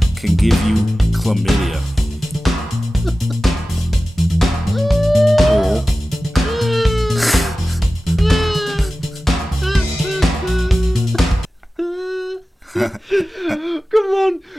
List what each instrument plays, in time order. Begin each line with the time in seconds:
Already playing: fingered electric bass E1
0.02 kick, closed hi-hat
0.15 closed hi-hat
0.27 fingered electric bass E2, closed hi-hat
0.39 fingered electric bass E2, kick, closed hi-hat
0.51 fingered electric bass E1, kick, snare, clap
0.64 closed hi-hat
0.76 fingered electric bass A2, closed hi-hat
0.88 closed hi-hat
1.00 fingered electric bass A1, kick, closed hi-hat
1.13 closed hi-hat
1.25 fingered electric bass A2, closed hi-hat
1.36 closed hi-hat
1.49 fingered electric bass C2, kick, snare, clap
1.61 closed hi-hat
1.73 fingered electric bass C#2, open hi-hat
1.86 closed hi-hat
1.97 fingered electric bass D2, kick, closed hi-hat
2.11 closed hi-hat
2.22 fingered electric bass D3, closed hi-hat
2.34 fingered electric bass D3, closed hi-hat
2.46 fingered electric bass D2, kick, snare, clap
2.58 closed hi-hat
2.71 fingered electric bass A#2, closed hi-hat
2.83 closed hi-hat
2.95 fingered electric bass A#1, kick, closed hi-hat
3.07 closed hi-hat
3.20 fingered electric bass A#2, closed hi-hat
3.32 closed hi-hat
3.44 fingered electric bass D#1, kick, snare, clap
3.57 closed hi-hat
3.69 fingered electric bass E1, open hi-hat
3.81 closed hi-hat
3.93 kick, closed hi-hat
4.06 closed hi-hat
4.18 fingered electric bass E2, closed hi-hat
4.30 fingered electric bass E2, closed hi-hat
4.42 fingered electric bass E1, kick, snare, clap
4.54 closed hi-hat
4.67 fingered electric bass A2, closed hi-hat
4.78 closed hi-hat
4.91 fingered electric bass A1, kick, closed hi-hat
5.03 closed hi-hat
5.15 fingered electric bass A2, closed hi-hat
5.27 closed hi-hat
5.39 fingered electric bass C2, kick, snare, clap
5.51 closed hi-hat
5.63 fingered electric bass C#2, open hi-hat
5.75 closed hi-hat
5.87 fingered electric bass D2, kick, closed hi-hat
6.00 closed hi-hat
6.12 fingered electric bass D3, closed hi-hat
6.25 fingered electric bass D3, closed hi-hat
6.36 fingered electric bass D2, kick, snare, clap
6.49 closed hi-hat
6.61 fingered electric bass A#2, closed hi-hat
6.73 closed hi-hat
6.85 fingered electric bass A#1, kick, closed hi-hat
6.98 closed hi-hat
7.10 fingered electric bass A#2, closed hi-hat
7.21 closed hi-hat
7.34 fingered electric bass D#1, kick, snare, clap
7.46 closed hi-hat
7.58 fingered electric bass E1, open hi-hat
7.70 closed hi-hat
7.82 kick, closed hi-hat
7.95 closed hi-hat
8.06 fingered electric bass E2, closed hi-hat
8.18 fingered electric bass E2, kick, closed hi-hat
8.30 fingered electric bass E1, kick, snare, clap
8.42 closed hi-hat
8.55 fingered electric bass D3, closed hi-hat
8.67 snare, closed hi-hat
8.79 fingered electric bass D3, kick, closed hi-hat
8.91 closed hi-hat
9.03 fingered electric bass D3, closed hi-hat
9.15 closed hi-hat
9.27 fingered electric bass D2, kick, snare, clap
9.39 closed hi-hat
9.51 fingered electric bass C#2, open hi-hat
9.63 closed hi-hat
9.75 fingered electric bass D2, kick, crash
9.88 closed hi-hat
9.99 fingered electric bass D3, closed hi-hat
10.11 closed hi-hat
10.23 fingered electric bass D2, kick, snare, clap
10.35 closed hi-hat
10.47 fingered electric bass A#1, closed hi-hat
10.59 closed hi-hat
10.71 fingered electric bass A#1, kick, closed hi-hat
10.83 closed hi-hat
10.95 fingered electric bass A#2, closed hi-hat
11.07 closed hi-hat
11.19 fingered electric bass D#1, kick, snare, clap
11.31 kick, closed hi-hat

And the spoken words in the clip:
can give you chlamydia. or come on,